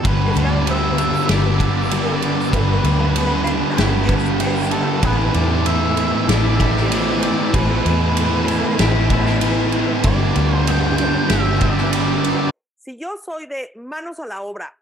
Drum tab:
RD |x-x-x-x-x-x-x-x-|x-x-x-x-x-x-x-x-|x-x-x-x-x-x-x-x-|x-x-x-x-x-x-x-x-|
SD |--------o-------|--------o-------|--------o--o----|--------o--o----|
BD |o---------o-----|o---------o-----|o---------o-----|o---------o-----|

RD |x-x-x-x-x-x-x-x-|
SD |--------o--o----|
BD |o---------o-----|